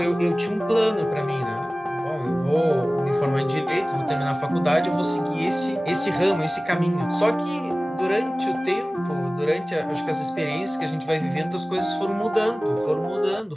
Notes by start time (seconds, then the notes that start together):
Already playing: G5
0.03 F3 F4 G4
0.18 G#4
0.32 G5
0.47 G4 G5
0.60 F4 D5
0.74 G5
0.89 G#4
1.03 F4 G5
1.16 G4
1.30 G5
1.43 F4 G5
1.57 G5
1.70 F4 G5
1.86 G5
1.99 G5
2.26 F3 C4 G4
2.55 F5
2.69 G4 D5
2.82 F4 G#4
2.98 G5
3.09 G#4
3.25 C4 G5
3.39 G4
3.67 F4 G5
3.82 G5
3.94 C4 G5
4.08 F5
4.22 G5
4.49 F3 C4 F4
4.76 D4 F5
4.91 D5
5.04 G#4
5.18 G5
5.35 C4
5.47 C4 G5
5.62 C4
5.76 D5
5.88 D4 G5
6.02 G5
6.15 F5
6.31 F5
6.44 G5
6.72 F3 F4
7.00 D4 G5
7.14 G5
7.28 D5
7.61 C4
7.71 F4 G5
7.99 G5
8.12 G5
8.27 G5
8.40 G5
8.55 G5
8.68 G4 G5
8.95 F3 F4
9.10 G5
9.52 G5
9.79 D4 G5
9.95 G5
10.02 D4
10.07 C4 G5
10.37 D5
10.51 F5
10.64 C4
10.80 G5
11.08 G5
11.20 F3 C4
11.36 G5
11.76 D#4 F5 G5
12.04 F4 F5
12.20 F5
12.33 G5
12.61 D#4 G#4
12.77 C5
12.88 C4
13.04 F5
13.16 G#4
13.33 G5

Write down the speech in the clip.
eu, eu tinha um plano para mim, né? Bom, eu vou me formar em direito, vou terminar a faculdade, eu vou seguir esse esse ramo, esse caminho. Só que durante o tempo, durante a, acho que as experiências que a gente vai vivendo, as coisas foram mudando, foram mudando,